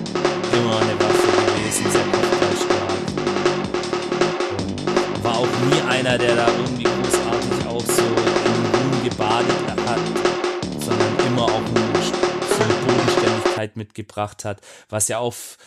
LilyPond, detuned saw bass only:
\new Staff \with { instrumentName = "Detuned saw bass" } { \clef bass \time 4/4 \key d \phrygian \tempo 4 = 159 d,,4.~ d,,16 a,,8. d,,8 r4 | g,,4.~ g,,16 d,,2~ d,,16 | g,,4.~ g,,16 d,,4~ d,,16 a,,16 r8. | g,,4.~ g,,16 d,,2~ d,,16 |
g,,4.~ g,,16 d,,16 c,2 | d,,4.~ d,,16 a,,2~ a,,16 | d,,4.~ d,,16 a,,4~ a,,16 ees,,16 r8. | d,,4.~ d,,16 a,,2~ a,,16 |
d,,4.~ d,,16 a,,8. d,,8 r4 | }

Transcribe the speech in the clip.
immer eine Waffe gewesen, sehr kopfballstark. Und war auch nie einer, der da irgendwie großartig auch so im Ruhm gebadet hat, sondern immer auch einen so eine Bodenständigkeit mitgebracht hat, was ja auch,